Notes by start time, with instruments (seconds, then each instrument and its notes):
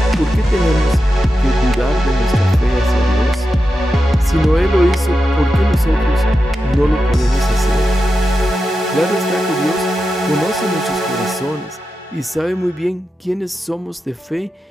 Already playing: 808-style bass A1, supersaw synth A3 F#4 B4 C#5 A5
0.14 finger snap, snare
0.34 kick
0.44 808-style bass A1, supersaw synth A3 F#4 B4 C#5 C#6
0.94 808-style bass F#1, supersaw synth F#4 A4 E5 G#5, kick
1.24 kick
1.74 finger snap
2.34 808-style bass F#2, supersaw synth F#3 F#4 A4 E5 G#5
2.53 808-style bass B1, supersaw synth B3 F#4 C#5 D5, kick
3.34 finger snap
3.54 kick
3.93 808-style bass C#2, supersaw synth C#4 G#4 B4 F5 C#6
4.14 808-style bass C#2, supersaw synth C#4 G#4, kick
4.44 kick
4.94 finger snap
5.54 808-style bass C#2, supersaw synth C#4 G#4 B4 F5 C#6
5.74 808-style bass A1, supersaw synth A3 F#4 B4 C#5 A5, kick
6.34 kick
6.54 finger snap
6.74 kick
6.84 808-style bass A1, supersaw synth A3 F#4 B4 C#5 C#6
7.14 808-style bass F#1, supersaw synth F#3 F#4 A4 E5, kick, crash